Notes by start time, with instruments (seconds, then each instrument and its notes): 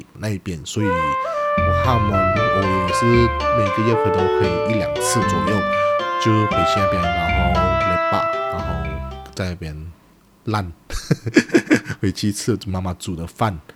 0.82 trumpet C5
1.26 trumpet E5
1.34 trumpet D5
1.57 upright bass F1, claves
1.84 cuban tres F4, trumpet C5
2.12 trumpet E5
2.35 upright bass A1, cuban tres A4, trumpet D5, claves
2.62 cuban tres D4, trumpet C5
2.88 cuban tres F4, trumpet C5
3.14 upright bass D2, claves
3.40 cuban tres D4, trumpet D5
3.66 cuban tres D4, trumpet C5, claves
3.93 trumpet A4
4.18 cuban tres F#4
4.43 upright bass A1, cuban tres D4
4.70 claves
4.96 cuban tres F#4, trumpet C5
5.21 upright bass G1, cuban tres A4
5.47 cuban tres D5, trumpet D5
5.73 claves
5.99 cuban tres F4, trumpet C5
6.51 upright bass D2, cuban tres G4, trumpet E5, claves
6.77 cuban tres D4, trumpet D5
7.03 cuban tres F4, trumpet F5
7.28 upright bass C2, claves
7.55 cuban tres E4, trumpet E5
7.80 cuban tres E4, claves
8.33 cuban tres G4
8.58 upright bass C2, cuban tres E4
8.85 claves
9.11 cuban tres G4
9.37 upright bass C2, cuban tres A#4
9.63 cuban tres E5